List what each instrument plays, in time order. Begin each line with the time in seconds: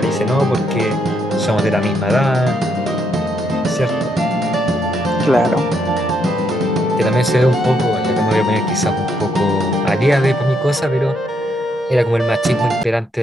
Already playing: nylon-string guitar G3 C4 D#4
0.02 nylon-string guitar G#2, cavaquinho G4 C5 D#5 G#5, soprano saxophone A#4, pandeiro
0.16 soprano saxophone G#4, pandeiro
0.28 cavaquinho G4 C5 D#5 G#5, pandeiro
0.40 nylon-string guitar G3 C4 D#4, soprano saxophone G4, cavaquinho G4 C5 D#5 G#5, pandeiro
0.55 nylon-string guitar D#3 G3 C4 D#4, pandeiro
0.67 soprano saxophone A#4, cavaquinho C5 D#5 G#5, pandeiro
0.78 cavaquinho G4 C5 D#5, soprano saxophone G#4, pandeiro
0.83 cavaquinho G#5
0.91 nylon-string guitar C4 D#4, cavaquinho C5 D#5 G#5, pandeiro
1.05 nylon-string guitar G#2, cavaquinho G4 C5 D#5, pandeiro
1.10 cavaquinho G#5
1.19 cavaquinho C5 D#5 G#5, pandeiro
1.30 nylon-string guitar G3 C4 D#4, soprano saxophone C5, pandeiro
1.43 cavaquinho G4 C5 D#5 G#5, pandeiro
1.57 nylon-string guitar D#3 G3 C4 D#4, soprano saxophone D5, pandeiro
1.71 nylon-string guitar G3 C4 D#4, cavaquinho C5 D#5 G#5, pandeiro
1.81 cavaquinho G4 C5 D#5 G#5, pandeiro
1.93 cavaquinho C5 D#5 G#5, pandeiro
2.09 nylon-string guitar C3 G3 A#3 D#4, cavaquinho D#4 A#4 C5 D#5, pandeiro
2.24 pandeiro
2.34 cavaquinho D#4 A#4 C5 D#5, pandeiro
2.46 nylon-string guitar G3 A#3 D#4, cavaquinho D#4 A#4 C5 D#5, soprano saxophone F5, pandeiro
2.62 nylon-string guitar G2, pandeiro
2.74 nylon-string guitar G3 A#3 D#4, cavaquinho A#4 C5 D#5, pandeiro
2.86 cavaquinho D#4 A#4 C5 D#5, soprano saxophone D#5, pandeiro
2.98 cavaquinho A#4 C5 D#5, pandeiro
3.13 nylon-string guitar F2 D#3 A3 C4, cavaquinho F4 A4 C5 D#5, soprano saxophone D#5, pandeiro
3.26 cavaquinho A4 C5 D#5, pandeiro
3.38 pandeiro
3.50 nylon-string guitar D#3 A3 C4, cavaquinho F4 A4 C5 D#5, pandeiro
3.65 nylon-string guitar C3, soprano saxophone D5, pandeiro
3.78 cavaquinho A4 C5 D#5, pandeiro
3.89 nylon-string guitar D#3 A3 C4, cavaquinho F4 A4 C5 D#5, pandeiro
4.01 cavaquinho A4 C5 D#5, soprano saxophone D#5, pandeiro
4.16 nylon-string guitar A#2 F3 A3 D4, cavaquinho A#4 D5 F5 A5, soprano saxophone F5, pandeiro
4.30 nylon-string guitar F3 A3 D4, pandeiro
4.41 cavaquinho A#4 D5 F5 A5, pandeiro
4.53 cavaquinho A#4 D5 F5 A5, soprano saxophone D5, pandeiro
4.68 nylon-string guitar F2 F3 A3 D4, pandeiro
4.82 cavaquinho D5 F5 A5, pandeiro
4.93 cavaquinho A#4 D5 F5 A5, pandeiro
5.05 nylon-string guitar F3 A3 D4, soprano saxophone C5, cavaquinho D5 F5 A5, pandeiro
5.20 nylon-string guitar A#2, cavaquinho A#4 D5 F5 A5, pandeiro
5.33 nylon-string guitar F3 A3 D4, cavaquinho D5 F5 A5, pandeiro
5.45 nylon-string guitar F3 A3 D4, soprano saxophone A#4, pandeiro
5.57 cavaquinho A#4 D5 F5 A5, pandeiro
5.71 nylon-string guitar F2, soprano saxophone D5, pandeiro
5.85 nylon-string guitar F3 A3 D4, cavaquinho D5 F5 A5, pandeiro
5.96 cavaquinho A#4 D5 F5 A5, pandeiro
6.09 soprano saxophone C5, cavaquinho D5 F5 A5, pandeiro
6.23 nylon-string guitar A2 G3 C4 D#4, cavaquinho G4 C5 D#5 A5, soprano saxophone B4, pandeiro
6.37 nylon-string guitar G3 C4 D#4, pandeiro
6.49 cavaquinho G4 C5 D#5 A5, soprano saxophone A4, pandeiro
6.61 nylon-string guitar G3 C4 D#4, cavaquinho G4 C5 D#5 A5, pandeiro
6.76 nylon-string guitar A2, pandeiro
6.90 cavaquinho C5 D#5 A5, pandeiro
7.00 nylon-string guitar G3 C4 D#4, cavaquinho G4 C5 D#5 A5, soprano saxophone C5, pandeiro
7.12 cavaquinho C5 D#5 A5, pandeiro
7.27 nylon-string guitar D3 A3 C4 F#4, cavaquinho F#4 A4 C5 D5, pandeiro
7.41 nylon-string guitar A3 C4 F#4, cavaquinho A4 C5 D5, pandeiro
7.53 soprano saxophone F#5, pandeiro
7.64 nylon-string guitar A3 C4 F#4, cavaquinho F#4 A4 C5 D5, pandeiro
7.80 nylon-string guitar A2, soprano saxophone F#5, pandeiro
7.93 cavaquinho A4 C5 D5, pandeiro
8.04 nylon-string guitar A3 C4 F#4, cavaquinho F#4 A4 C5 D5, pandeiro
8.16 cavaquinho A4 C5 D5, soprano saxophone A5, pandeiro
8.31 nylon-string guitar G3 D4 F4 A#4, cavaquinho F4 A#4 D5 G5, soprano saxophone A#5, pandeiro
8.44 pandeiro
8.56 cavaquinho F4 A#4 D5 G5, pandeiro
8.68 cavaquinho F4 A#4 D5 G5, soprano saxophone G5, pandeiro
8.83 nylon-string guitar D3 D4 F4 A#4, soprano saxophone G5, pandeiro
8.96 cavaquinho A#4 D5 G5, pandeiro
9.08 cavaquinho F4 A#4 D5 G5, pandeiro
9.19 nylon-string guitar D4 F4 A#4, cavaquinho A#4 D5 G5, pandeiro
9.34 nylon-string guitar G3, cavaquinho F4 A#4 D5 G5, soprano saxophone A#5, pandeiro
9.48 nylon-string guitar D4 F4 A#4, cavaquinho A#4 D5 G5, pandeiro
9.60 nylon-string guitar D4 F4 A#4, pandeiro
9.73 cavaquinho F4 A#4 D5 G5, soprano saxophone G5, pandeiro
9.87 nylon-string guitar D3, soprano saxophone C5, pandeiro
10.00 nylon-string guitar D4 F4 A#4, cavaquinho A#4 D5 G5, pandeiro
10.11 cavaquinho F4 A#4 D5 G5, pandeiro
10.23 cavaquinho A#4 G5, soprano saxophone D5, pandeiro
10.77 soprano saxophone A#4
11.15 soprano saxophone C5
11.28 soprano saxophone A#4
12.19 soprano saxophone D5
12.45 nylon-string guitar A#2 A3 D4 F4, cavaquinho A#4 D5 F5 A5, pandeiro
12.59 cavaquinho D5 F5 A5, pandeiro
12.70 soprano saxophone F5, pandeiro